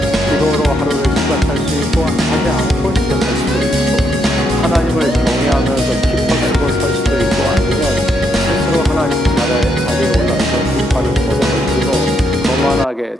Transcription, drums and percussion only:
0.02 closed hi-hat
0.13 snare, tambourine
0.27 closed hi-hat
0.39 open hi-hat
0.53 closed hi-hat
0.65 kick, closed hi-hat
0.79 closed hi-hat
0.91 closed hi-hat
1.05 kick, closed hi-hat
1.16 snare, tambourine
1.30 closed hi-hat
1.42 kick, closed hi-hat
1.56 closed hi-hat
1.68 closed hi-hat
1.82 closed hi-hat
1.93 kick, closed hi-hat
2.07 closed hi-hat
2.19 snare, tambourine
2.33 closed hi-hat
2.44 open hi-hat
2.59 closed hi-hat
2.70 kick, closed hi-hat
2.84 closed hi-hat
2.96 kick, closed hi-hat
3.10 closed hi-hat
3.21 snare, tambourine
3.36 closed hi-hat
3.47 closed hi-hat
3.61 closed hi-hat
3.73 closed hi-hat
3.87 closed hi-hat
3.98 kick, closed hi-hat
4.12 closed hi-hat
4.24 snare, tambourine
4.38 closed hi-hat
4.49 closed hi-hat
4.64 closed hi-hat
4.75 kick, closed hi-hat
4.89 closed hi-hat
5.01 closed hi-hat
5.15 kick, closed hi-hat
5.27 snare, tambourine
5.41 closed hi-hat
5.52 kick, closed hi-hat
5.66 closed hi-hat
5.77 closed hi-hat
5.92 closed hi-hat
6.03 kick, closed hi-hat
6.17 closed hi-hat
6.29 snare, tambourine
6.43 closed hi-hat
6.54 kick, open hi-hat
6.69 closed hi-hat
6.80 closed hi-hat
6.94 closed hi-hat
7.06 kick, closed hi-hat
7.20 closed hi-hat
7.31 snare, tambourine
7.45 closed hi-hat
7.57 kick, closed hi-hat
7.71 closed hi-hat
7.82 closed hi-hat
7.97 closed hi-hat
8.08 kick, closed hi-hat
8.22 closed hi-hat
8.34 snare, tambourine
8.48 closed hi-hat
8.60 open hi-hat
8.74 closed hi-hat
8.85 kick, closed hi-hat
9.00 closed hi-hat
9.11 closed hi-hat
9.25 kick, closed hi-hat
9.37 snare, tambourine
9.51 closed hi-hat
9.63 kick, closed hi-hat
9.77 closed hi-hat
9.88 closed hi-hat
10.03 closed hi-hat
10.14 kick, closed hi-hat
10.28 closed hi-hat
10.39 snare, tambourine
10.53 closed hi-hat
10.65 open hi-hat
10.79 closed hi-hat
10.90 kick, closed hi-hat
11.05 closed hi-hat
11.16 kick, closed hi-hat
11.30 closed hi-hat
11.42 snare, tambourine
11.56 closed hi-hat
11.68 closed hi-hat
11.82 closed hi-hat
11.93 closed hi-hat
12.08 closed hi-hat
12.19 kick, closed hi-hat
12.33 closed hi-hat
12.44 snare, tambourine
12.58 closed hi-hat
12.70 closed hi-hat

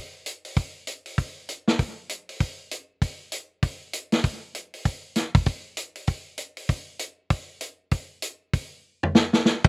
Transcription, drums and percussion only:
0.26 closed hi-hat
0.45 open hi-hat
0.56 kick, open hi-hat
0.87 closed hi-hat
1.06 open hi-hat
1.18 kick, open hi-hat
1.49 closed hi-hat
1.68 snare
1.79 kick, open hi-hat
2.09 closed hi-hat
2.29 open hi-hat
2.40 kick, open hi-hat
2.71 closed hi-hat
3.02 kick, open hi-hat
3.32 closed hi-hat
3.62 kick, open hi-hat
3.93 closed hi-hat
4.12 snare, open hi-hat
4.24 kick, open hi-hat
4.55 closed hi-hat
4.74 open hi-hat
4.85 kick, open hi-hat
5.16 snare, closed hi-hat
5.35 kick, open hi-hat
5.46 kick, open hi-hat
5.77 closed hi-hat
5.95 open hi-hat
6.07 kick, open hi-hat
6.38 closed hi-hat
6.57 open hi-hat
6.69 kick, open hi-hat
6.99 closed hi-hat
7.30 kick, open hi-hat
7.61 closed hi-hat
7.91 kick, open hi-hat
8.22 closed hi-hat
8.53 kick, open hi-hat
9.03 floor tom
9.15 snare
9.33 snare
9.45 snare
9.64 kick, crash

